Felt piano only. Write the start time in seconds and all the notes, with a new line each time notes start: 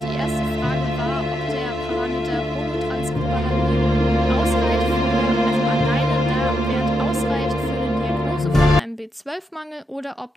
Already playing: D2 D4 F4 A4
0.22 F4 A4
0.64 D2
1.06 F4 A4
1.48 D4 F4 A4
1.90 F4 A4
2.32 D4 F4 A4
2.74 F4 A4
3.16 D2
3.57 F4 A#4
4.00 C4 F4 A#4
4.43 F4 A#4
4.87 C4 F4 A#4
5.33 F4 A#4
5.80 D2
6.25 F4 A#4
6.71 C4 F4 A#4
7.17 F4 A#4
7.63 C4 F4 A#4
8.09 F4 A#4
8.54 D2
8.75 A4